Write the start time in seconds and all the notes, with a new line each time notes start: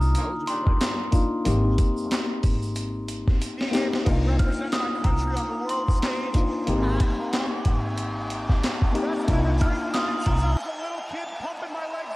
Already playing: C2 A#3 D4 D#4 F4 A#5
0.02 shaker
0.15 D3 F3 A#3 F4, closed hi-hat, shaker
0.47 D#3 G3 D4 G4 C6, closed hi-hat, shaker
0.67 kick
0.81 snare, clap, closed hi-hat, shaker
1.11 A#3 D4 D#4 F4, kick, closed hi-hat, shaker
1.45 G#1 A#3 C4 D#4 G4, closed hi-hat, shaker
1.78 kick, closed hi-hat, shaker
1.97 shaker
2.11 snare, clap, closed hi-hat, shaker
2.43 G#1, kick, open hi-hat, shaker
2.62 shaker
2.76 closed hi-hat, shaker
3.08 closed hi-hat, shaker
3.28 kick, snare
3.42 closed hi-hat, shaker
3.61 snare
3.71 A#3 C4 D#4 G4, closed hi-hat, shaker
3.75 snare
3.93 snare
4.05 C2 A#3 D4 D#4 F4, kick, closed hi-hat, crash
4.39 F6, kick, closed hi-hat
4.72 D#6, snare, clap, closed hi-hat
5.04 C2 A#5, kick, closed hi-hat
5.37 closed hi-hat
5.69 C6, closed hi-hat
5.88 kick
6.02 snare, clap, closed hi-hat
6.33 A#3 D4 D#4 F4, kick, closed hi-hat
6.66 G#1 A#3 C4 D#4 G4, closed hi-hat
7.00 kick, closed hi-hat
7.33 snare, clap, closed hi-hat
7.65 G#1, kick, closed hi-hat
7.98 closed hi-hat
8.30 closed hi-hat
8.49 kick, snare
8.63 snare, clap, closed hi-hat
8.82 kick
8.93 A#3 C4 D#4 G4, closed hi-hat
9.27 C2 A#3 D4 D#4 F4, kick, closed hi-hat
9.61 F6, kick, closed hi-hat
9.93 D#6, snare, clap, closed hi-hat
10.26 C2 A#5, kick, closed hi-hat